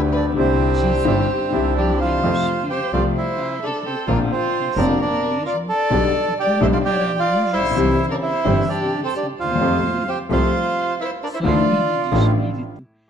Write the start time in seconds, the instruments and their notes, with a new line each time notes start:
Already playing: double bass D2, grand piano D2 D3 A3 B3 G4, bandoneon A3 B3 G4
0.12 bandoneon D4 D5, violin B4
0.34 grand piano C2 C3 D3 G3 C4, double bass C2, bandoneon C4 D4 E4, violin G4
0.38 bandoneon C4 C5, grand piano E4
1.05 grand piano G1 G2 D3 G3 C4 E4, double bass G1, bandoneon C4 D4 E4
1.50 grand piano C2 C3 D3 G3 C4, double bass C2, bandoneon C4 D4 E4
1.55 grand piano E4
1.76 bandoneon D4 D5, violin G4
2.00 bandoneon F4 F5, violin C5
2.23 double bass F2, grand piano F2 C3 F3 A3 F4, bandoneon A3 C4 F4
2.70 bandoneon G4 G5, violin C5
2.93 double bass C2, grand piano C2 C3 F3 A3 F4, bandoneon A3 C4 F4 F5, violin D5
3.17 bandoneon E4 E5, violin C5
3.63 bandoneon D4 D5, violin A4
3.85 bandoneon C4 C5, violin A4
4.07 double bass A#1, grand piano A#1 A#2 D3 A#3 C4 F4, bandoneon A#3 C4 D4 A#4, violin F4
4.31 bandoneon C4 C5, violin F4
4.77 double bass F1, grand piano F1 F2 D3 A#3 C4 F4, bandoneon A#3 C4 D4 D5, violin A#4
5.00 bandoneon D4 D5, violin A#4
5.45 bandoneon F4 F5, violin D5
5.69 bandoneon A4 A5, violin D5
5.90 grand piano B1 B2 D3 G3 B3 G4, double bass B1, bandoneon G3 B3 D4
6.39 bandoneon G4 G5, violin D5
6.59 grand piano B1 B2 D3 G3 B3 G4, double bass B1, bandoneon G3 B3 D4 E4 E5, violin C5
6.73 bandoneon F4 F5, violin D5
6.83 bandoneon G4 G5, violin D5
7.17 bandoneon F4 F5, violin D5
7.53 double bass A#1, bandoneon E4 E5, violin C5
7.59 grand piano A1
7.65 grand piano A#1
7.71 grand piano B1, bandoneon G3
7.75 double bass C2, grand piano C2 C3 E3 G3 C4 G4, bandoneon C4 E4
8.11 bandoneon D4 D5, violin A#4
8.22 bandoneon E4 E5, violin C5
8.44 grand piano G1 G2 E3 G3 C4 G4, double bass G1, bandoneon G3 C4 E4
8.68 bandoneon D4 D5, violin G4
9.03 bandoneon C4 C5, violin A4
9.15 bandoneon D4 D5, violin G4
9.39 double bass D#2, bandoneon F4 F5, violin C5
9.44 grand piano D2
9.49 grand piano D#2
9.55 grand piano E2
9.60 grand piano F2 F3 A3 C4 G4, double bass F2, bandoneon G3 A3 F4
10.08 bandoneon G4 G5, violin C5
10.29 grand piano C2 C3 F3 A3 C4 G4, double bass C2, bandoneon G3 A3 F4 F5, violin C5
11.01 bandoneon E4 E5, violin C5
11.23 bandoneon D4 D5, violin A#4
11.33 bandoneon E4 E5, violin C5
11.43 grand piano D2 D3 E3 A3 D4 F4, double bass D2, bandoneon F3 D4 E4 F4 F5, violin D5
12.11 double bass A1, grand piano A1 A2 E3 A3 D4 F4, bandoneon F3 D4 E4